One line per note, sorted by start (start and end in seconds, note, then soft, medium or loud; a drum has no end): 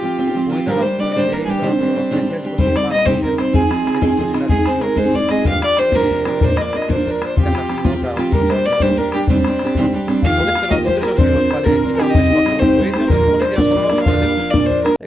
0.00 0.17 F3 soft
0.00 0.18 C4 soft
0.00 0.37 G4 medium
0.04 0.18 F4 medium
0.04 0.19 G4 medium
0.18 0.27 F3 medium
0.18 0.27 C4 medium
0.18 0.28 F4 medium
0.18 0.26 G4 medium
0.27 0.35 C4 soft
0.27 0.36 F4 soft
0.27 0.36 G4 soft
0.35 0.48 F3 medium
0.35 0.50 C4 medium
0.35 0.50 F4 medium
0.35 0.52 G4 medium
0.49 0.66 F3 medium
0.49 0.67 C4 medium
0.49 0.67 F4 medium
0.49 0.67 G4 medium
0.66 0.75 G2 medium
0.66 0.75 D3 medium
0.66 0.75 G3 medium
0.66 0.76 A#3 medium
0.66 0.75 D4 medium
0.66 0.74 G4 medium
0.66 0.84 A#4 medium
0.75 0.82 G3 soft
0.75 0.83 A#3 soft
0.75 0.84 D4 medium
0.75 0.84 G4 soft
0.82 0.97 G3 medium
0.82 0.98 A#3 medium
0.82 0.99 D4 medium
0.82 1.01 C5 medium
0.87 1.00 G4 medium
0.98 1.15 G3 medium
0.98 1.15 A#3 medium
0.98 1.16 D4 medium
0.98 1.16 G4 medium
0.98 1.12 D5 loud
1.13 1.24 G2 medium
1.13 1.24 D3 medium
1.13 1.24 G3 medium
1.13 1.34 C5 loud
1.13 1.17 D5 medium
1.17 1.24 A#3 medium
1.17 1.24 D4 medium
1.17 1.22 G4 medium
1.23 1.30 G3 soft
1.23 1.31 A#3 soft
1.23 1.32 D4 soft
1.23 1.32 G4 soft
1.32 1.45 G3 soft
1.32 1.46 A#3 medium
1.32 1.48 D4 medium
1.32 1.49 G4 medium
1.32 1.44 A#4 medium
1.45 1.61 G3 medium
1.45 1.62 A#3 medium
1.45 1.51 G#4 medium
1.49 1.62 D4 medium
1.49 1.66 G4 medium
1.49 1.63 G4 medium
1.61 1.71 C3 medium
1.61 1.71 D#3 medium
1.61 1.71 G3 medium
1.61 1.71 C4 medium
1.61 1.70 D4 medium
1.61 1.69 G4 medium
1.61 2.28 C5 medium
1.70 1.78 G3 soft
1.70 1.79 C4 soft
1.70 1.80 D4 soft
1.70 1.79 G4 medium
1.79 1.94 G3 medium
1.79 1.95 C4 medium
1.79 1.96 D4 medium
1.79 1.97 G4 medium
1.95 2.11 G3 soft
1.95 2.11 C4 medium
1.95 2.11 D4 soft
1.95 2.12 G4 medium
2.11 2.19 C3 medium
2.11 2.19 D#3 medium
2.11 2.20 G3 medium
2.11 2.19 C4 medium
2.11 2.18 D4 medium
2.11 2.17 G4 medium
2.18 2.26 G3 soft
2.18 2.27 C4 soft
2.18 2.28 D4 soft
2.18 2.27 G4 soft
2.27 2.41 G3 soft
2.27 2.43 C4 soft
2.27 2.43 D4 medium
2.27 2.44 G4 medium
2.42 2.57 G3 medium
2.42 2.58 C4 medium
2.42 2.59 D4 medium
2.42 2.59 G4 medium
2.58 2.67 C3 medium
2.58 2.67 G3 medium
2.58 2.67 C4 medium
2.58 2.68 D#4 medium
2.58 2.66 G4 medium
2.58 2.78 C5 medium
2.58 bodhran medium
2.67 2.75 C4 soft
2.67 2.77 D#4 soft
2.67 2.76 G4 soft
2.75 2.89 G3 medium
2.75 2.91 C4 medium
2.75 2.92 D#4 medium
2.75 2.93 G4 medium
2.75 2.91 D5 medium
2.75 bodhran medium
2.90 3.05 G3 soft
2.90 3.05 C4 medium
2.90 3.06 D#4 medium
2.90 3.07 G4 soft
2.90 3.08 D#5 loud
2.90 bodhran soft
2.99 bodhran soft
3.05 3.14 C3 medium
3.05 3.15 G3 medium
3.05 3.15 C4 medium
3.05 3.15 D#4 medium
3.05 3.13 G4 medium
3.05 3.22 C5 medium
3.05 bodhran medium
3.14 3.22 C4 soft
3.14 3.23 D#4 soft
3.14 3.23 G4 soft
3.22 3.36 G3 soft
3.22 3.37 C4 soft
3.22 3.38 D#4 soft
3.22 3.39 G4 medium
3.22 3.38 A#4 medium
3.22 bodhran soft
3.37 3.52 G3 soft
3.37 3.52 C4 medium
3.37 3.53 D#4 medium
3.37 3.54 G4 medium
3.37 3.56 C5 medium
3.37 bodhran medium
3.52 3.62 F3 medium
3.52 3.62 C4 medium
3.52 3.62 D#4 medium
3.52 3.60 G#4 medium
3.52 4.19 G#4 medium
3.52 bodhran medium
3.61 3.69 C4 soft
3.61 3.70 D#4 soft
3.61 3.71 G#4 soft
3.69 3.83 F3 medium
3.69 3.84 C4 medium
3.69 3.86 D#4 medium
3.69 3.87 G#4 medium
3.69 bodhran medium
3.84 4.00 F3 medium
3.84 4.01 C4 soft
3.84 4.01 D#4 soft
3.84 4.02 G#4 medium
3.84 bodhran medium
3.95 bodhran medium
4.01 4.10 F3 medium
4.01 4.10 C4 medium
4.01 4.09 D#4 medium
4.01 4.07 G#4 medium
4.01 bodhran medium
4.08 4.17 C4 soft
4.08 4.19 D#4 soft
4.08 4.18 G#4 medium
4.17 4.32 F3 medium
4.17 4.32 C4 medium
4.17 4.34 D#4 medium
4.17 4.34 G#4 medium
4.17 bodhran soft
4.33 4.49 F3 medium
4.33 4.49 C4 medium
4.33 4.50 D#4 medium
4.33 4.50 G#4 medium
4.33 bodhran medium
4.49 4.58 G#3 medium
4.49 4.59 C4 medium
4.49 4.58 D#4 medium
4.49 4.69 G#4 medium
4.49 4.56 G#4 medium
4.49 bodhran medium
4.58 4.66 C4 soft
4.58 4.67 D#4 soft
4.58 4.67 G#4 medium
4.66 4.80 G#3 medium
4.66 4.81 C4 medium
4.66 4.82 D#4 medium
4.66 4.82 G#4 medium
4.66 4.83 C5 medium
4.66 bodhran medium
4.81 4.95 G#3 medium
4.81 4.95 C4 medium
4.81 4.96 D#4 medium
4.81 4.97 G#4 medium
4.81 4.99 A#4 medium
4.81 bodhran soft
4.96 5.06 G#3 medium
4.96 5.06 C4 medium
4.96 5.05 D#4 medium
4.96 5.04 G#4 medium
4.96 5.17 C5 medium
4.96 bodhran medium
5.05 5.12 C4 soft
5.05 5.13 D#4 soft
5.05 5.14 G#4 medium
5.12 5.26 G#3 medium
5.12 5.28 C4 medium
5.12 5.30 D#4 medium
5.12 5.30 G#4 medium
5.12 5.32 D5 medium
5.12 bodhran soft
5.28 5.44 G#3 medium
5.28 5.44 C4 medium
5.28 5.45 D#4 medium
5.28 5.45 G#4 medium
5.28 5.46 D#5 medium
5.28 bodhran medium
5.44 5.53 G2 medium
5.44 5.54 D3 medium
5.44 5.54 F3 medium
5.44 5.53 A#3 medium
5.44 5.52 D4 medium
5.44 5.50 G4 medium
5.44 bodhran medium
5.48 5.61 G4 soft
5.48 5.63 F5 loud
5.53 5.60 F3 soft
5.53 5.60 A#3 soft
5.53 5.61 D4 soft
5.61 5.75 F3 medium
5.61 5.76 A#3 medium
5.61 5.78 D4 medium
5.61 5.78 G4 medium
5.61 5.80 D5 loud
5.61 bodhran medium
5.76 5.93 F3 soft
5.76 5.93 A#3 soft
5.76 5.93 D4 medium
5.76 5.94 G4 medium
5.76 5.97 C5 loud
5.76 bodhran medium
5.92 6.02 G2 medium
5.92 6.02 D3 medium
5.92 6.02 F3 medium
5.92 6.02 A#3 medium
5.92 6.01 D4 medium
5.92 6.00 G4 medium
5.92 6.26 A#4 medium
5.92 bodhran medium
6.01 6.09 F3 soft
6.01 6.10 A#3 soft
6.01 6.11 D4 soft
6.01 6.10 G4 soft
6.10 6.24 F3 medium
6.10 6.25 A#3 medium
6.10 6.26 D4 soft
6.10 6.27 G4 medium
6.10 bodhran soft
6.25 6.41 F3 medium
6.25 6.42 A#3 medium
6.25 6.42 D4 medium
6.25 6.43 G4 medium
6.25 6.46 A#4 medium
6.25 bodhran medium
6.41 6.50 A#2 medium
6.41 6.50 D3 medium
6.41 6.50 F3 medium
6.41 6.50 A#3 medium
6.41 6.49 D4 medium
6.41 6.48 A#4 medium
6.41 6.58 C5 medium
6.41 bodhran medium
6.50 6.56 F3 soft
6.50 6.57 A#3 soft
6.50 6.58 D4 soft
6.50 6.58 A#4 soft
6.57 6.72 F3 medium
6.57 6.73 A#3 medium
6.57 6.74 D4 medium
6.57 6.63 D#5 medium
6.57 bodhran medium
6.61 6.75 A#4 medium
6.61 6.78 D5 medium
6.73 6.88 F3 medium
6.73 6.88 A#3 medium
6.73 6.88 D4 medium
6.73 6.89 A#4 medium
6.73 6.91 D#5 medium
6.73 bodhran medium
6.82 bodhran soft
6.88 6.97 A#2 medium
6.88 6.97 D3 medium
6.88 6.97 F3 medium
6.88 6.96 A#3 medium
6.88 6.95 D4 medium
6.88 6.95 A#4 medium
6.88 bodhran medium
6.92 7.05 A#4 soft
6.92 7.12 C5 medium
6.97 7.03 F3 soft
6.97 7.04 A#3 soft
6.97 7.06 D4 soft
7.04 7.19 F3 soft
7.04 7.20 A#3 medium
7.04 7.21 D4 medium
7.04 7.22 A#4 medium
7.04 bodhran soft
7.10 7.24 A#4 medium
7.21 7.35 F3 medium
7.21 7.37 A#3 medium
7.21 7.37 D4 medium
7.21 7.38 A#4 medium
7.21 bodhran medium
7.26 7.38 C5 medium
7.36 7.45 F3 medium
7.36 7.45 C4 medium
7.36 7.44 F4 medium
7.36 7.42 G4 medium
7.36 bodhran medium
7.41 7.99 G4 medium
7.41 7.53 G4 soft
7.45 7.52 C4 soft
7.45 7.52 F4 soft
7.51 7.67 F3 medium
7.51 7.68 C4 medium
7.51 7.69 F4 medium
7.51 7.70 G4 medium
7.51 bodhran medium
7.68 7.83 F3 medium
7.68 7.84 C4 soft
7.68 7.84 F4 medium
7.68 7.85 G4 medium
7.68 bodhran medium
7.78 bodhran medium
7.84 7.93 F3 medium
7.84 7.94 C4 medium
7.84 7.94 F4 loud
7.84 7.91 G4 medium
7.84 bodhran medium
7.93 8.01 C4 soft
7.93 8.02 F4 soft
7.93 8.01 G4 soft
8.01 8.14 F3 medium
8.01 8.16 C4 medium
8.01 8.17 F4 medium
8.01 8.18 G4 medium
8.01 bodhran soft
8.16 8.32 F3 medium
8.16 8.33 C4 medium
8.16 8.33 F4 medium
8.16 8.33 G4 medium
8.16 bodhran medium
8.32 8.41 G2 medium
8.32 8.41 D3 medium
8.32 8.41 G3 medium
8.32 8.41 A#3 medium
8.32 8.41 D4 medium
8.32 8.40 G4 medium
8.32 8.53 A#4 medium
8.32 bodhran medium
8.41 8.48 G3 soft
8.41 8.49 A#3 soft
8.41 8.50 D4 soft
8.41 8.49 G4 medium
8.49 8.65 G3 medium
8.49 8.65 A#3 medium
8.49 8.66 D4 medium
8.49 8.66 G4 medium
8.49 8.67 C5 loud
8.49 bodhran medium
8.66 8.80 G3 medium
8.66 8.81 A#3 medium
8.66 8.81 D4 medium
8.66 8.82 G4 medium
8.66 8.83 D5 loud
8.73 bodhran soft
8.80 8.89 G2 medium
8.80 8.89 D3 medium
8.80 8.89 G3 medium
8.80 8.89 A#3 medium
8.80 8.89 D4 medium
8.80 8.88 G4 medium
8.80 8.99 C5 medium
8.80 bodhran medium
8.89 8.96 G3 soft
8.89 8.97 A#3 soft
8.89 8.98 D4 soft
8.89 8.97 G4 soft
8.97 9.11 G3 medium
8.97 9.12 A#3 medium
8.97 9.13 D4 medium
8.97 9.14 G4 medium
8.97 9.12 A#4 medium
8.97 bodhran soft
9.12 9.28 G3 medium
9.12 9.29 A#3 medium
9.12 9.29 D4 medium
9.12 9.27 G4 medium
9.12 9.29 G4 medium
9.12 bodhran medium
9.27 9.37 C3 medium
9.27 9.37 D#3 medium
9.27 9.37 G3 medium
9.27 9.38 C4 medium
9.27 9.37 D4 medium
9.27 9.35 G4 medium
9.27 9.89 C5 medium
9.27 bodhran medium
9.36 9.44 G3 soft
9.36 9.46 C4 soft
9.36 9.46 D4 soft
9.36 9.45 G4 soft
9.44 9.60 G3 soft
9.44 9.62 C4 medium
9.44 9.62 D4 medium
9.44 9.62 G4 medium
9.44 bodhran medium
9.59 9.77 G3 soft
9.59 9.77 C4 medium
9.59 bodhran medium
9.64 9.77 D4 medium
9.64 9.78 G4 medium
9.64 bodhran medium
9.75 9.85 C3 medium
9.75 9.85 D#3 medium
9.75 9.85 G3 medium
9.75 9.86 C4 medium
9.75 9.84 D4 medium
9.75 bodhran medium
9.79 9.83 G4 medium
9.84 9.92 G3 soft
9.84 9.92 C4 soft
9.84 9.93 D4 medium
9.84 9.93 G4 soft
9.93 10.06 G3 medium
9.93 10.07 C4 medium
9.93 10.08 D4 medium
9.93 10.09 G4 medium
9.93 bodhran soft
10.07 10.23 G3 medium
10.07 10.24 C4 medium
10.07 10.24 D4 medium
10.07 10.24 G4 medium
10.07 bodhran medium
10.22 10.40 D#3 medium
10.22 10.41 F3 medium
10.22 10.41 A#3 medium
10.22 10.40 F4 medium
10.22 10.38 G4 medium
10.22 10.72 F5 medium
10.22 10.72 F5 loud
10.22 bodhran medium
10.40 10.55 A#3 soft
10.40 10.56 F4 soft
10.40 10.56 G4 medium
10.40 bodhran soft
10.55 10.71 F3 medium
10.55 10.69 A#3 medium
10.55 10.69 F4 medium
10.55 10.69 G4 medium
10.55 bodhran medium
10.70 10.89 D#3 medium
10.70 10.86 F3 soft
10.70 10.87 A#3 medium
10.70 10.87 F4 medium
10.70 10.88 G4 medium
10.70 10.89 D#5 medium
10.70 10.86 D#5 medium
10.70 bodhran medium
10.86 11.03 F3 medium
10.86 11.04 A#3 soft
10.86 11.02 F4 soft
10.86 11.01 G4 medium
10.86 11.01 C5 medium
10.86 11.05 C5 medium
10.86 bodhran soft
11.01 11.19 A#3 soft
11.01 11.19 F4 soft
11.01 11.18 G4 medium
11.01 11.18 A#4 medium
11.01 11.20 A#4 medium
11.01 bodhran medium
11.17 11.35 A#2 medium
11.17 11.36 D3 medium
11.17 11.36 F3 medium
11.17 11.36 C4 medium
11.17 11.34 D4 medium
11.17 11.34 A#4 medium
11.17 11.66 C5 loud
11.17 11.65 C5 loud
11.17 bodhran medium
11.35 11.49 F3 soft
11.35 11.50 C4 soft
11.35 11.51 D4 medium
11.35 11.51 A#4 medium
11.35 bodhran soft
11.50 11.66 F3 medium
11.50 11.65 C4 medium
11.50 11.65 D4 medium
11.50 11.65 A#4 medium
11.50 bodhran medium
11.64 11.84 A#2 medium
11.64 11.84 D3 medium
11.64 11.82 F3 medium
11.64 11.83 C4 medium
11.64 11.84 D4 medium
11.64 11.95 A#4 medium
11.64 11.83 A#4 medium
11.64 12.00 A#4 medium
11.64 bodhran medium
11.83 11.99 F3 soft
11.83 12.00 C4 soft
11.83 11.99 D4 medium
11.83 11.97 A#4 medium
11.83 bodhran soft
11.95 12.12 G4 medium
11.95 12.14 G4 medium
11.95 12.14 A#4 medium
12.00 12.14 F3 medium
12.00 12.14 C4 soft
12.00 12.15 D4 medium
12.00 bodhran medium
12.11 12.31 C3 medium
12.11 12.60 D#5 loud
12.11 bodhran medium
12.15 12.32 G3 medium
12.15 12.32 C4 medium
12.15 12.30 D#4 medium
12.15 12.29 G4 medium
12.15 12.64 D#5 medium
12.30 12.45 C4 soft
12.30 12.45 D#4 medium
12.30 12.46 G4 medium
12.30 bodhran soft
12.44 12.61 G3 medium
12.44 12.61 C4 medium
12.44 12.61 D#4 medium
12.44 12.60 G4 medium
12.44 bodhran medium
12.59 12.78 C4 medium
12.59 12.79 D#4 medium
12.59 12.79 G4 medium
12.59 12.91 C5 medium
12.59 12.95 C5 medium
12.59 bodhran medium
12.63 12.80 C3 medium
12.63 12.77 G3 medium
12.78 12.94 G3 medium
12.78 12.95 C4 medium
12.78 12.96 D#4 medium
12.78 12.94 G4 soft
12.78 bodhran soft
12.91 13.09 C5 medium
12.91 bodhran medium
12.95 13.11 C4 soft
12.95 13.11 D#4 soft
12.95 13.11 G4 soft
12.95 13.12 C5 medium
13.08 13.27 A#2 medium
13.08 13.27 D3 medium
13.08 13.28 F3 medium
13.08 13.28 A#3 medium
13.08 13.26 D4 medium
13.08 13.41 A#4 medium
13.08 13.43 A#4 medium
13.08 bodhran medium
13.12 13.25 A#4 medium
13.26 13.41 F3 soft
13.26 13.43 A#3 soft
13.26 13.43 D4 soft
13.26 13.42 A#4 medium
13.26 bodhran soft
13.40 13.58 F3 medium
13.40 13.57 C5 medium
13.40 13.58 C5 medium
13.40 bodhran medium
13.44 13.58 A#3 medium
13.44 13.57 D4 medium
13.44 13.57 A#4 medium
13.56 13.73 F3 medium
13.56 13.75 A#3 medium
13.56 13.75 D4 medium
13.56 13.75 A#4 medium
13.56 14.02 D5 medium
13.56 14.05 D5 medium
13.56 bodhran medium
13.60 13.76 A#2 medium
13.60 13.76 D3 medium
13.74 13.90 F3 medium
13.74 13.91 A#3 medium
13.74 13.90 D4 soft
13.74 13.89 A#4 medium
13.74 bodhran soft
13.90 14.06 F3 soft
13.90 14.06 A#3 medium
13.90 14.06 D4 soft
13.90 14.06 A#4 medium
13.90 bodhran medium
13.98 bodhran medium
14.02 14.23 A#2 medium
14.02 14.52 F5 loud
14.02 14.55 F5 medium
14.02 bodhran medium
14.07 14.23 D3 medium
14.07 14.23 F3 medium
14.07 14.23 A#3 medium
14.07 14.22 D4 medium
14.07 14.21 A#4 medium
14.22 14.36 F3 soft
14.22 14.37 A#3 soft
14.22 14.38 D4 medium
14.22 14.38 A#4 medium
14.22 bodhran soft
14.37 14.53 F3 medium
14.37 14.54 A#3 medium
14.37 14.53 D4 medium
14.37 14.52 A#4 medium
14.51 14.70 D4 medium
14.51 14.70 A#4 medium
14.51 14.68 D5 medium
14.51 14.87 D5 medium
14.51 bodhran medium
14.55 14.71 A#2 medium
14.55 14.72 D3 soft
14.55 14.68 F3 medium
14.55 14.69 A#3 medium
14.66 14.85 F3 medium
14.66 14.83 C5 medium
14.70 14.86 A#3 medium
14.70 14.85 D4 medium
14.70 14.83 A#4 medium
14.70 bodhran soft
14.84 14.96 F3 soft
14.84 14.96 A#3 medium
14.84 14.96 D4 medium
14.84 14.96 A#4 medium
14.84 bodhran medium